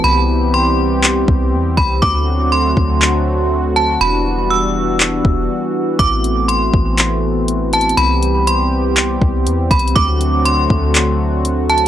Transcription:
0.00 1.99 E3 medium
0.00 1.99 B3 medium
0.00 3.97 C4 medium
0.04 1.24 C2 loud
0.04 2.01 G3 medium
0.04 2.01 G4 medium
0.04 0.51 B5 loud
0.54 1.74 C6 medium
1.04 clap loud
1.28 1.55 C2 loud
1.28 kick medium
1.53 1.77 E2 loud
1.77 2.01 C2 loud
1.77 2.01 B5 medium
1.77 kick loud
2.02 2.74 D2 loud
2.02 3.99 D3 medium
2.02 3.99 F#3 medium
2.02 3.99 A3 medium
2.02 7.94 F#4 medium
2.02 2.49 D6 medium
2.02 kick loud
2.52 3.72 C6 medium
2.77 3.97 D2 loud
2.77 kick medium
3.02 clap loud
3.76 4.00 A5 medium
4.01 5.21 E1 loud
4.01 9.92 E3 medium
4.01 5.97 G3 medium
4.01 9.92 B3 medium
4.01 5.97 D4 medium
4.01 4.48 B5 loud
4.50 5.95 E6 medium
5.00 clap loud
5.25 5.49 E1 loud
5.25 kick medium
5.99 6.71 A1 loud
5.99 7.96 A3 medium
5.99 11.87 C4 medium
5.99 6.46 D6 loud
5.99 kick loud
5.99 closed hi-hat medium
6.24 closed hi-hat medium
6.48 7.69 C6 medium
6.48 closed hi-hat medium
6.74 7.94 A1 loud
6.74 kick loud
6.98 clap loud
6.98 closed hi-hat medium
7.48 closed hi-hat medium
7.73 7.97 A5 medium
7.73 closed hi-hat medium
7.81 closed hi-hat medium
7.89 closed hi-hat medium
7.97 9.18 C2 loud
7.97 9.94 G3 medium
7.97 9.94 G4 medium
7.97 8.44 B5 loud
7.97 closed hi-hat medium
8.23 closed hi-hat medium
8.47 9.67 C6 medium
8.47 closed hi-hat medium
8.97 clap loud
8.97 closed hi-hat medium
9.22 9.48 C2 loud
9.22 kick loud
9.46 9.70 E2 loud
9.46 closed hi-hat medium
9.71 9.95 C2 loud
9.71 9.94 B5 medium
9.71 kick medium
9.71 closed hi-hat medium
9.79 closed hi-hat medium
9.88 closed hi-hat medium
9.96 10.67 D2 loud
9.96 11.87 D3 medium
9.96 11.87 F#3 medium
9.96 11.87 A3 medium
9.96 11.87 F#4 medium
9.96 10.42 D6 loud
9.96 kick loud
9.96 closed hi-hat medium
10.21 closed hi-hat medium
10.45 11.65 C6 medium
10.45 closed hi-hat medium
10.70 11.87 D2 loud
10.70 kick medium
10.95 clap loud
10.95 closed hi-hat medium
11.45 closed hi-hat medium
11.70 11.87 A5 medium
11.70 closed hi-hat medium
11.78 closed hi-hat medium

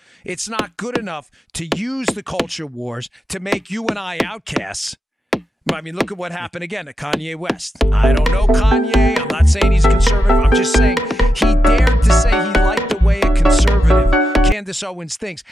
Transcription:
0.59 kick loud
0.95 kick medium
1.72 kick loud
2.08 kick loud
2.40 kick loud
3.52 kick loud
3.89 kick medium
4.20 kick loud
4.56 kick medium
5.33 kick loud
5.69 kick loud
6.00 kick loud
7.13 kick loud
7.50 kick medium
7.81 8.14 G1 medium
7.81 7.89 B3 medium
7.81 7.89 G4 medium
7.81 7.89 A4 medium
7.81 7.89 E5 medium
7.81 kick loud
8.03 8.12 B3 medium
8.03 8.12 G4 medium
8.03 8.12 A4 medium
8.03 8.12 E5 loud
8.17 8.36 E1 medium
8.17 kick medium
8.26 cross-stick loud
8.40 8.58 D1 medium
8.49 8.57 B3 medium
8.49 8.57 G4 medium
8.49 8.57 A4 medium
8.49 8.57 E5 loud
8.62 8.70 G1 medium
8.71 8.80 B3 medium
8.71 8.80 G4 medium
8.71 8.80 A4 medium
8.71 8.80 G5 loud
8.94 9.06 G1 medium
8.94 9.07 B3 loud
8.94 9.07 G4 medium
8.94 9.07 A4 medium
8.94 9.07 G5 loud
8.94 kick loud
9.16 cross-stick loud
9.30 kick loud
9.39 9.51 D2 medium
9.61 9.94 G1 loud
9.61 9.70 B3 medium
9.61 9.70 G4 medium
9.61 9.70 A4 medium
9.61 9.70 E5 medium
9.61 kick loud
9.84 9.92 B3 medium
9.84 9.92 G4 medium
9.84 9.92 A4 medium
9.84 9.92 E5 loud
9.98 10.16 E1 medium
10.07 cross-stick loud
10.21 10.39 D1 medium
10.29 10.38 B3 medium
10.29 10.38 G4 medium
10.29 10.38 A4 medium
10.29 10.38 E5 loud
10.43 10.51 G1 medium
10.52 10.60 B3 loud
10.52 10.60 G4 medium
10.52 10.60 A4 medium
10.52 10.60 G5 loud
10.74 10.86 G1 medium
10.74 10.88 B3 loud
10.74 10.88 G4 medium
10.74 10.88 A4 medium
10.74 10.88 G5 loud
10.74 kick loud
10.97 cross-stick loud
11.11 kick medium
11.19 11.31 D1 medium
11.19 cross-stick medium
11.42 11.75 D1 loud
11.42 11.50 D4 medium
11.42 11.50 F#4 medium
11.42 11.50 C#5 medium
11.42 11.50 E5 medium
11.42 kick loud
11.64 11.73 D4 medium
11.64 11.73 F#4 medium
11.64 11.73 C#5 medium
11.64 11.73 E5 loud
11.78 11.97 A1 medium
11.78 kick medium
11.87 cross-stick loud
12.01 12.19 A1 medium
12.10 12.18 D4 medium
12.10 12.18 F#4 medium
12.10 12.18 C#5 medium
12.10 12.18 E5 loud
12.23 12.31 D1 medium
12.32 12.41 D4 medium
12.32 12.41 F#4 medium
12.32 12.41 C#5 medium
12.32 12.41 F#5 loud
12.55 12.66 D1 medium
12.55 12.68 D4 loud
12.55 12.68 F#4 medium
12.55 12.68 C#5 medium
12.55 12.68 F#5 loud
12.55 kick loud
12.77 cross-stick loud
12.91 kick loud
13.00 13.12 A1 medium
13.22 13.55 D1 loud
13.22 13.31 D4 medium
13.22 13.31 F#4 medium
13.22 13.31 C#5 medium
13.22 13.31 E5 medium
13.22 kick loud
13.45 13.53 D4 loud
13.45 13.53 F#4 medium
13.45 13.53 C#5 medium
13.45 13.53 E5 loud
13.59 13.77 A1 medium
13.59 kick medium
13.68 cross-stick loud
13.81 14.00 A1 medium
13.90 13.98 D4 medium
13.90 13.98 F#4 medium
13.90 13.98 C#5 medium
13.90 13.98 E5 loud
14.04 14.11 D1 medium
14.13 14.21 D4 medium
14.13 14.21 F#4 medium
14.13 14.21 C#5 medium
14.13 14.21 F#5 loud
14.35 14.52 D1 medium
14.35 14.49 D4 medium
14.35 14.49 F#4 medium
14.35 14.49 C#5 medium
14.35 14.49 F#5 loud
14.35 kick loud

